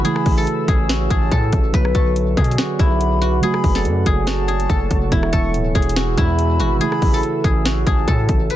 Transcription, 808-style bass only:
0.26 A1
0.68 A1
1.10 A1
1.32 A2
1.53 A1
1.74 B1
1.95 B1
2.37 B2
2.79 B1
3.64 F#1
3.85 F#2
4.06 F#1
4.70 F#1
4.91 F#1
5.12 E1
5.33 E1
5.54 D1
5.75 E1
6.18 E2
6.60 G#1
7.02 A1
7.44 A1
7.87 A1
8.08 A2
8.29 A1

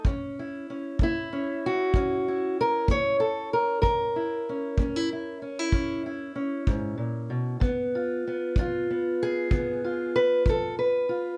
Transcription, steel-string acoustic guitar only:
0.06 F#2 C#4
0.39 E4
0.70 C#4
1.02 A#3 E4
1.33 C#4
1.66 F#4
1.95 F#2 C#4
2.28 E4
2.61 A#4
2.89 A#3 C#5
3.20 A4
3.53 A#4
3.82 F#2 A#4
4.16 E4
4.49 C#4
4.79 A#3 C#4
4.96 E4
5.13 E4
5.42 C#4
5.59 E4
5.73 F#2 C#4
6.06 E4
6.36 C#4
6.67 G#2
6.98 A#2
7.30 B2
7.60 C#3 B3
7.95 F4
8.27 B3
8.58 F3 F4
8.90 B3
9.23 G#4
9.51 C#3 B3
9.84 F4
10.16 B4
10.46 F3 A4
10.79 B4
11.09 F4

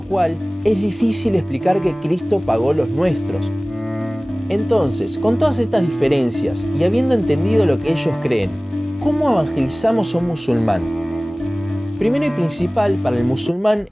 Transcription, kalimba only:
0.11 B3
0.40 D4
0.71 E4
1.00 E4
1.61 E4
2.21 D4
2.50 E4
2.80 E4
3.10 D4
3.39 D4
3.99 C4
4.29 C4
4.59 D4
4.87 E4
5.16 E4
5.75 E4
6.34 D4
6.63 E4
6.93 E4
7.23 D4
7.53 D4
8.13 B3
8.42 B3
8.73 D4
9.02 E4
9.32 E4
9.91 E4
10.51 D4
10.81 E4
11.11 E4
11.40 D4
11.70 D4
12.29 B3
12.58 B3
12.88 D4
13.17 E4

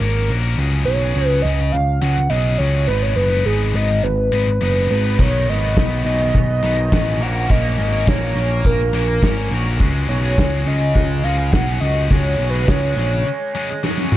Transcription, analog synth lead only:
Already playing: A#4
0.85 C#5
1.28 B4
1.42 D#5
1.72 F5
2.01 F#5
2.30 D#5
2.58 C#5
2.87 B4
3.02 C#5
3.16 B4
3.46 G#4
3.75 D#5
4.03 B4
4.91 B4
5.21 C#5
5.49 D#5
6.06 D#5
7.22 F#5
7.51 D#5
8.08 C#5
8.66 A#4
10.09 C#5
10.67 D#5
11.24 F5
11.51 F#5
11.80 D#5
12.11 C#5
12.50 B4
12.69 C#5

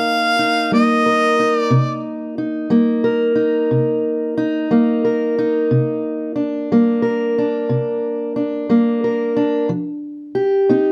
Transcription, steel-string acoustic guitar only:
Already playing: C3 A#3 D#4 A#4
0.39 D#4
0.72 G3 A#3
1.06 A#4
1.40 D#4
1.70 C3
2.38 D#4
2.70 G3 A#3
3.04 A#4
3.35 D#4
3.71 C3
4.38 D#4
4.71 G3 A#3
5.05 A#4
5.38 D#4
5.71 C3
6.36 D4
6.72 G3 A#3
7.02 A#4
7.38 D4
7.69 C3
8.36 D4
8.69 G3 A#3
9.04 A#4
9.37 D4
9.69 F3
10.35 G4
10.69 C4 D#4

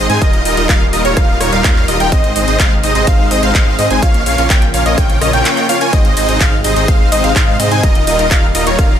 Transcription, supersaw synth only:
0.10 G#3 C4 D#4 C5 G#5
0.22 G3 D#4 F4 A#4 D#5
0.46 G3 D#4 F4 A#4 D#5
0.57 G3 D#4 F4 A#4 D#5
0.69 G3 D#4 F4 A#4 F5
0.93 G3 D#4 F4 A#4 D#5
1.05 G3 D#4 F4 A#4 C#5
1.17 G3 D#4 F4 A#4 F5
1.41 G3 D#4 F4 A#4 C#5
1.53 G3 D#4 F4 A#4 F5
1.65 G3 D#4 F4 A#4 F5
1.88 G3 D#4 F4 A#4 D#5
2.00 G3 D#4 F4 A#4 G5
2.12 G#3 C4 D#4 C5 D#5
2.36 G#3 C4 D#4 C5 D#5
2.48 G#3 C4 D#4 C5 D#5
2.60 G#3 C4 D#4 C5 F5
2.83 G#3 C4 D#4 C5 D#5
2.95 G#3 C4 D#4 C5 D#5
3.07 G#3 C4 D#4 C5 F5
3.31 G#3 C4 D#4 C5 D#5
3.43 G#3 C4 D#4 C5 F5
3.55 G#3 C4 D#4 C5 F5
3.79 G#3 C4 D#4 C5 D#5
3.91 G#3 C4 D#4 C5 G#5
4.02 A#3 C#4 F4 C#5 F5
4.26 A#3 C#4 F4 C#5 F5
4.38 A#3 C#4 F4 C#5 F5
4.50 A#3 C#4 F4 C#5 G5
4.74 A#3 C#4 F4 C#5 F5
4.86 A#3 C#4 F4 C#5 D#5
4.98 A#3 C#4 F4 C#5 G5
5.22 A#3 C#4 F4 C#5 D#5
5.34 A#3 C#4 F4 C#5 G5
5.45 A#3 C#4 F4 C#5 G5
5.69 A#3 C#4 F4 C#5 F5
5.81 A#3 C#4 F4 C#5 G#5
5.93 G#3 C4 D#4 C5 D#5
6.17 G#3 C4 D#4 C5 D#5
6.29 G#3 C4 D#4 C5 D#5
6.41 G#3 C4 D#4 C5 F5
6.65 G#3 C4 D#4 C5 D#5
6.76 G#3 C4 D#4 C5 D#5
6.88 G#3 C4 D#4 C5 F5
7.12 G#3 C4 D#4 C5 D#5
7.24 G#3 C4 D#4 C5 F5
7.36 G#3 C4 D#4 C5 F5
7.60 G#3 C4 D#4 C5 D#5
7.72 G#3 C4 D#4 C5 G#5
7.83 G3 D#4 F4 A#4 D#5
8.07 G3 D#4 F4 A#4 D#5
8.19 G3 D#4 F4 A#4 D#5
8.31 G3 D#4 F4 A#4 F5
8.55 G3 D#4 F4 A#4 D#5
8.67 G3 D#4 F4 A#4 C#5
8.79 G3 D#4 F4 A#4 F5

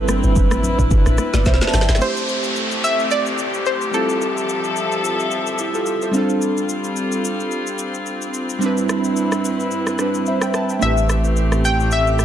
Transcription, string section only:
Already playing: C4 E4 B4
2.01 A3 C4 G4
3.94 F3 A4 E5
6.14 G3 C4 F4
8.62 G2 E4 B4
10.82 A3 C4 G4

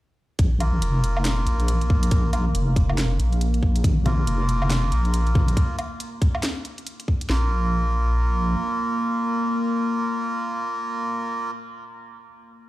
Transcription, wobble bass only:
0.39 A#1
0.82 F1
1.47 A#1
2.11 A#1
2.55 F1
3.19 A#1
3.84 A#1
4.27 F1
4.92 A#1
7.30 A#1

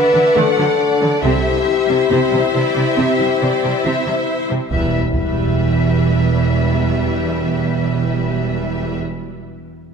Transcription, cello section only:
0.14 D3
0.36 D3
0.58 D3
1.02 D3
1.23 C3
1.89 C3
2.11 C3
2.33 C3
2.55 C3
2.76 C3
2.98 C3
3.19 C3
3.42 C3
3.64 C3
3.84 C3
4.06 C3
4.51 C3
4.72 E2
5.15 E2

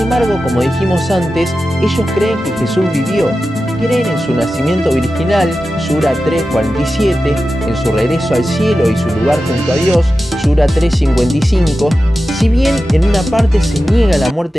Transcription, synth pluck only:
2.08 E4
2.20 A3
2.32 A3
2.45 E4
2.57 A3
2.69 A3
2.81 E4
2.94 A3
3.06 A3
3.19 E4
3.31 A3
3.43 D4
3.55 A3
3.68 E4
3.80 A3
3.92 A3
4.04 D4
4.17 E3
4.29 E3
4.41 D4
4.54 E3
4.66 E3
4.78 E4
4.91 E3
5.03 E3
5.15 D4
5.27 E3
5.40 C4
5.52 E3
5.64 E4
5.77 E3
5.89 E3
6.01 G4
6.14 C4
6.26 C4
6.38 G4
6.50 C4
6.63 C4
6.75 A4
6.87 C4
7.00 C4
7.12 G4
7.24 C4
7.37 F4
7.49 C4
7.61 A4
7.73 C4
7.86 C4
7.98 F4
8.10 F3
8.22 F3
8.35 F4
8.47 F3
8.59 F3
8.72 G4
8.84 F3
8.96 F3
9.09 F4
9.21 F3
9.33 E4
9.45 F3
9.58 D4
9.70 F3
9.82 F3
9.95 E4
10.07 A3
10.19 A3
10.32 E4
10.44 A3
10.56 A3
10.68 E4
10.81 A3
10.93 A3
11.05 E4
11.18 A3
11.30 D4
11.55 E4
11.67 A3
11.79 A3
11.91 D4
12.04 E3
12.16 E3
12.28 D4
12.40 E3
12.53 E3
12.65 E4
12.77 E3
12.90 E3
13.02 D4
13.14 E3
13.27 C4
13.39 E3
13.51 E4
13.63 E3
13.76 E3
13.88 E4
14.00 G3
14.13 G3
14.25 E4

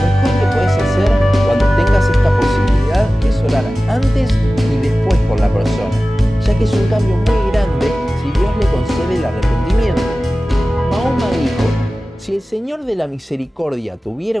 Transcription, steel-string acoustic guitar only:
Already playing: G3 B3 D4 G4
0.25 G3 B3 D4 G4
0.52 G3 B3 D4 G4
0.80 G2 D3 G3 B3 D4 G4
1.20 G3 B3 D4 G4
1.60 G3 B3 D4 G4
2.00 G3 B3 D4 G4
2.40 G3 B3 D4 G4
2.68 G3 B3 D4 G4
2.95 A3 C#4 E4 A4
3.22 A2 E3 A3 C#4 E4 A4
3.62 A3 C#4 E4 A4
4.02 A3 C#4 E4 A4
4.43 A2 E3 A3 C#4 E4 A4
4.69 A2 E3 A3 C#4 E4 A4
5.10 A3 C#4 E4 A4
5.37 A2 E3 A3 C#4 E4 A4
5.77 A3 C#4 E4 A4
6.18 A3 C#4 E4 A4
6.59 A2 E3 A3 C#4 E4 A4
6.86 A2 E3 A3 C#4 E4 A4
7.26 E3 B3 E4 G#4
7.53 E3 B3 E4 G#4
7.93 B3 E4 G#4
8.34 E3 B3 E4 G#4
8.75 E3 B3 E4 G#4
9.02 E3 B3 E4 G#4
9.42 E3 B3 E4 G#4
9.69 E3 B3 E4 G#4
10.09 B3 E4 G#4
10.50 E3 B3 E4 G#4
10.91 E3 B3 E4 G#4
11.18 E3 B3 E4 G#4
11.58 A2 E3 A3 C#4 E4 A4

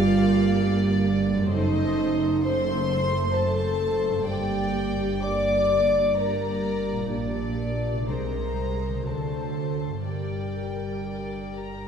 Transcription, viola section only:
Already playing: A#3 G4
1.51 A3 A4
2.45 A3 A4
3.36 A3 A4
4.26 A#3 G4
5.23 A#3 G4
6.16 A#3 G4
7.10 A#3 G4
8.08 G#3 G#4
9.06 F#3 A4
10.05 G3 A#4

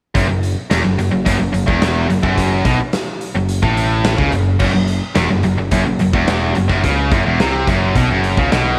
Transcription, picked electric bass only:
0.15 F#1
0.29 F#1
0.71 E1
0.85 F#1
0.99 F#1
1.12 F#1
1.26 F#1
1.40 F#1
1.54 F#1
1.68 E1
2.10 F#1
2.23 F#1
2.65 B1
3.35 F#1
3.63 A1
4.18 C#2
4.33 F#1
4.61 F#1
4.74 F#1
5.16 E1
5.31 F#1
5.45 F#1
5.59 F#1
5.71 F#1
5.87 F#1
6.01 F#1
6.13 E1
6.57 F#1
6.69 F#1
6.84 C#2
7.12 F#1
7.26 E1
7.41 C2
7.67 F#1
7.95 B1
8.11 F#1
8.38 C#2
8.52 B1

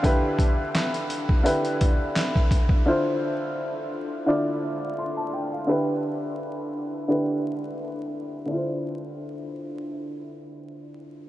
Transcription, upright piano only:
Already playing: F5
0.02 D3 D4 E4 G4 B4
1.43 D3 D4 E4 G4 B4
2.86 D3 D4 E4 F4 C5
4.26 D3 D4 E4 F4 D5
4.99 C6
5.17 A5
5.34 G5
5.52 F5
5.67 D3 D4 E4 G4 B4
7.08 D3 D4 E4 G4 B4
8.46 D3 D4
8.51 E4 F4
8.55 C5

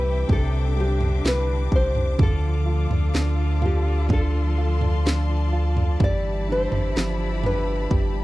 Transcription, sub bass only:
Already playing: C2
0.29 C2
1.24 C2
1.72 C2
2.19 D2
2.90 D2
3.14 D2
6.00 G1
6.72 G1
6.96 G1
7.91 G1

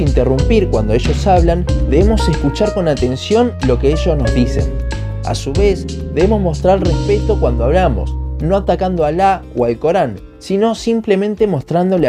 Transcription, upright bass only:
Already playing: C2
0.40 G1
1.05 C#2
1.69 C2
2.34 A#1
2.98 F2
3.63 B1
4.27 A#1
4.92 G#1
5.56 D#2
6.21 C#2
6.85 C2

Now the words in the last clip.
interrumpir cuando ellos hablan, debemos escuchar con atención lo que ellos nos dicen. A su vez, debemos mostrar respeto cuando hablamos, no atacando a Alá o al Corán, sino simplemente mostrándole